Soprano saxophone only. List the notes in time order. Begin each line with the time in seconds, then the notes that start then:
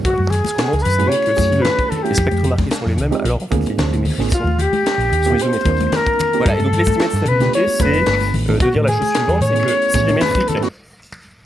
0.05 F#4
0.30 G#4
0.82 B4
1.08 C#5
1.62 B4
1.89 A4
2.03 G4
4.34 F4
4.62 G4
5.42 C5
5.96 A#4
6.49 A4
7.28 B4
7.55 C#5
7.82 B4
8.62 F#4
8.89 G#4
9.42 C#5
10.22 B4
10.48 A4
10.63 F#4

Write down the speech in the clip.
Voilà. Ce qu'on montre, c'est donc que si le- les spectres marqués sont les mêmes, alors en fait les, métriques sont, isométriques. Voilà, et donc l'estimée de stabilité, c'est euh, de dire la chose suivante, c'est que si les métriques